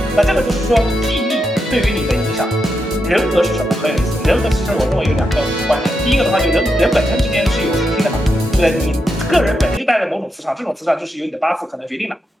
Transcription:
Already playing: analog synth bass F#1, synth keys G#3 E4 F#4 C#5, lead electric guitar B4
0.10 closed hi-hat
0.23 analog synth bass E1, kick, closed hi-hat
0.36 closed hi-hat
0.50 analog synth bass F#1, snare
0.63 closed hi-hat
0.76 analog synth bass A1, synth keys A3 E4 F#4 C#5, lead electric guitar A4, kick, closed hi-hat
0.90 closed hi-hat
1.03 lead electric guitar C#5, closed hi-hat
1.17 closed hi-hat
1.30 lead electric guitar D#5, closed hi-hat
1.43 analog synth bass A2, lead electric guitar C#5, closed hi-hat
1.57 lead electric guitar B4, snare
1.70 analog synth bass B1, closed hi-hat
1.84 lead electric guitar A4, kick, closed hi-hat
1.97 analog synth bass A1, closed hi-hat
2.10 analog synth bass A2, synth keys A3 E4 F#4 C#5, kick, closed hi-hat
2.24 closed hi-hat
2.37 closed hi-hat
2.51 analog synth bass A2, closed hi-hat
2.64 analog synth bass B1, snare
2.77 closed hi-hat
2.91 analog synth bass G#1, closed hi-hat
3.04 closed hi-hat
3.17 analog synth bass A1, synth keys A3 E4 F#4 C#5, closed hi-hat
3.31 closed hi-hat
3.44 analog synth bass A1, closed hi-hat
3.58 closed hi-hat
3.71 snare
3.85 closed hi-hat
3.98 analog synth bass A1, kick, closed hi-hat
4.11 closed hi-hat
4.24 analog synth bass C#2, synth keys A3 E4 F#4 A4, kick, closed hi-hat
4.38 closed hi-hat
4.51 analog synth bass B1, kick, closed hi-hat
4.65 closed hi-hat
4.78 analog synth bass A1, snare
4.92 high tom
5.05 analog synth bass G#1, mid tom
5.19 floor tom
5.31 analog synth bass A1, analog synth pad C#3 A3 B3 E4, synth keys B3 E4 A4 C#5, lead electric guitar B4, kick, crash
5.45 closed hi-hat
5.58 analog synth bass A1, synth keys B3 E4 A4 B4, closed hi-hat
5.72 closed hi-hat
5.85 lead electric guitar C#5, snare
5.99 analog synth bass A1, closed hi-hat
6.12 analog synth bass A2, kick, closed hi-hat
6.25 closed hi-hat
6.39 analog synth bass A1, lead electric guitar E5, closed hi-hat
6.53 closed hi-hat
6.66 analog synth bass A1, lead electric guitar D#5, closed hi-hat
6.79 closed hi-hat
6.92 analog synth bass B1, lead electric guitar C#5, snare
7.06 closed hi-hat
7.19 analog synth bass G#1, kick, closed hi-hat
7.33 closed hi-hat
7.46 analog synth bass A1, synth keys B3 E4 A4 C#5, lead electric guitar B4, kick, closed hi-hat
7.60 closed hi-hat
7.72 analog synth bass A1, synth keys B3 E4 A4 B4, closed hi-hat
7.87 closed hi-hat
8.00 snare
8.13 analog synth bass A1, closed hi-hat
8.26 analog synth bass A2, kick, closed hi-hat
8.40 closed hi-hat
8.53 analog synth bass A1, kick, closed hi-hat
8.67 closed hi-hat
8.80 analog synth bass B1, closed hi-hat
8.94 closed hi-hat
9.07 analog synth bass A1, snare
9.20 closed hi-hat
9.34 analog synth bass A#1, closed hi-hat
9.47 closed hi-hat
9.60 analog synth bass B1, analog synth pad F#3 F#4, synth keys B3 C#4 F#4 C#5, kick, closed hi-hat
9.74 closed hi-hat

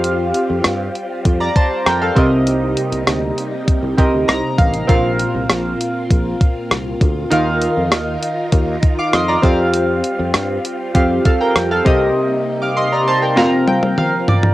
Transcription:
Already playing: fretless electric bass F2, string machine G3 C4 F4, synth keys C4 F4 G4 F5
0.04 closed hi-hat
0.34 closed hi-hat
0.50 fretless electric bass F2
0.64 fretless electric bass G2, cross-stick, closed hi-hat
0.95 closed hi-hat
1.25 fretless electric bass F2, kick, closed hi-hat
1.40 synth keys D5 A#5
1.56 synth keys C5 A5, kick, closed hi-hat
1.86 fretless electric bass F2, synth keys A#4 G5, cross-stick, closed hi-hat
2.02 synth keys A4 F5
2.15 fretless electric bass C2, string machine C3 G3 A#3 D#4, synth keys C3 C4 G4 A#4 D#5, kick, closed hi-hat
2.47 closed hi-hat
2.77 closed hi-hat
2.92 fretless electric bass C2, closed hi-hat
3.07 fretless electric bass D2, cross-stick, closed hi-hat
3.38 closed hi-hat
3.68 kick, closed hi-hat
3.83 fretless electric bass C2
3.97 fretless electric bass C2, synth keys C4 G4 A#4 D#5, kick, closed hi-hat
4.13 fretless electric bass D2
4.28 fretless electric bass C2, synth keys A#5, cross-stick, closed hi-hat
4.58 fretless electric bass A1, synth keys F5, kick, closed hi-hat
4.74 closed hi-hat
4.87 fretless electric bass A#1, synth keys A#2 C4 F4 A#4 F5, string machine C4 F4, kick, closed hi-hat
5.20 closed hi-hat
5.35 fretless electric bass C2
5.50 fretless electric bass A#1, cross-stick, closed hi-hat
5.81 closed hi-hat
6.10 fretless electric bass A#1, kick, closed hi-hat
6.41 kick, closed hi-hat
6.71 fretless electric bass C2, cross-stick, closed hi-hat
7.01 fretless electric bass D2, kick, closed hi-hat
7.30 fretless electric bass D#2, string machine D#3 D#4 A#4, synth keys D#3 D#4 F4 A#4 F5, closed hi-hat
7.62 closed hi-hat
7.77 fretless electric bass F2
7.92 fretless electric bass D#2, cross-stick, closed hi-hat
8.23 closed hi-hat
8.52 fretless electric bass D#2, kick, closed hi-hat
8.83 kick, closed hi-hat
8.99 synth keys F5 D6
9.13 fretless electric bass F2, synth keys D#5 C6, cross-stick, closed hi-hat
9.28 synth keys D5 A#5
9.42 fretless electric bass F2, string machine G3 C4, synth keys C4 F4 G4 F5, kick, closed hi-hat
9.74 closed hi-hat
10.04 closed hi-hat
10.19 fretless electric bass F2
10.34 fretless electric bass G2, cross-stick, closed hi-hat
10.65 closed hi-hat
10.95 fretless electric bass F2, synth keys C4 F4 G4 F5, kick, closed hi-hat
11.25 synth keys A4 F5, kick, closed hi-hat
11.41 synth keys A#4 G5
11.55 fretless electric bass F2, cross-stick, closed hi-hat
11.71 synth keys A4 F5
11.85 fretless electric bass C2, synth keys C3 C4 G4 A#4 D#5, string machine C3 A#3 D#4, kick, closed hi-hat
12.62 synth keys F5 D6
12.77 synth keys D#5 C6
12.92 synth keys D5 A#5
13.07 synth keys C5 A5 C6
13.22 synth keys A#4 G5
13.36 string machine C3 F3, synth keys C4 F4 A#4 F5 A#5, snare
13.68 synth keys G5, high tom
13.83 high tom
13.98 synth keys F5, mid tom
14.28 synth keys D5, floor tom
14.43 floor tom

